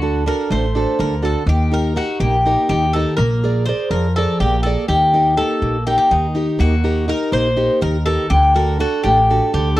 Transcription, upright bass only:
0.00 0.28 D2 medium
0.50 0.84 A1 medium
0.99 1.33 D2 medium
1.46 1.98 D#2 medium
2.20 2.54 A#1 medium
2.69 3.03 D#2 medium
3.18 3.69 A#1 loud
3.91 4.25 F2 medium
4.40 4.74 A#1 medium
4.89 5.40 D#2 medium
5.62 5.96 A#1 medium
6.11 6.45 D#2 medium
6.60 7.11 D#2 medium
7.32 7.67 A#1 medium
7.82 8.16 D#2 medium
8.30 8.82 D2 medium
9.04 9.39 A1 medium
9.54 9.80 D2 medium

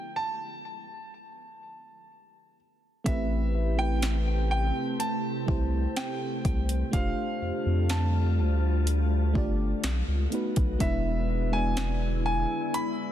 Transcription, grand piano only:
0.00 0.19 G5 loud
0.16 2.54 A5 medium
3.06 3.81 E5 medium
3.79 4.50 G5 loud
4.51 4.96 G5 loud
5.00 5.99 A5 loud
5.97 6.96 G5 loud
6.93 7.93 F5 loud
7.90 10.28 A5 loud
10.81 11.55 E5 loud
11.53 12.24 G#5 loud
12.26 12.75 G#5 loud
12.74 13.11 B5 loud

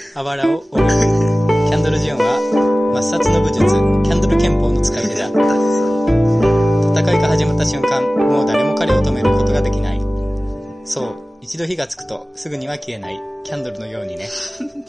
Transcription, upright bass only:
0.78 2.01 A1 loud
3.25 3.43 G1 medium
3.60 4.83 G1 loud
6.07 6.37 A#1 medium
6.43 7.66 A1 loud
8.89 9.08 G1 medium
9.25 10.48 G1 loud
11.72 12.02 G#1 medium

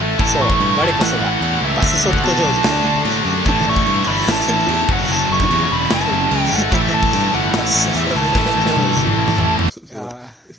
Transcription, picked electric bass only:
0.00 0.14 A1 medium
0.20 0.34 A1 medium
0.40 0.55 A1 medium
0.60 0.75 G2 medium
0.81 0.96 G1 medium
1.00 1.15 A1 medium
1.20 1.36 A1 medium
1.41 1.56 E2 medium
1.61 1.77 C#2 medium
1.82 1.97 D2 loud
2.03 2.18 D2 medium
2.24 2.39 B2 medium
2.45 2.59 B1 medium
2.65 2.80 D2 medium
2.84 2.99 D2 medium
3.05 3.20 A2 medium
3.25 3.40 F#2 medium
3.45 3.60 A1 medium
3.67 3.81 A1 loud
3.86 4.01 G2 medium
4.07 4.22 G1 medium
4.27 4.42 A1 medium
4.47 4.62 A1 medium
4.68 4.83 E2 medium
4.89 5.04 F#1 medium
5.09 5.24 F#1 loud
5.29 5.44 F#1 loud
5.50 5.65 E2 medium
5.71 5.86 E1 medium
5.90 6.05 F#1 loud
6.11 6.26 F#1 medium
6.31 6.46 C#2 medium
6.53 6.67 G#1 loud
6.72 6.87 A1 medium
6.93 7.08 A1 medium
7.13 7.28 G2 medium
7.34 7.48 G1 medium
7.54 7.69 A1 loud
7.74 7.89 A1 medium
7.95 8.10 E2 medium
8.15 8.30 C#2 medium
8.34 8.50 A1 loud
8.56 8.71 A1 medium
8.77 8.91 G2 medium
8.97 9.12 G1 medium
9.17 9.32 A1 medium
9.37 9.52 A1 medium
9.58 9.71 E2 medium

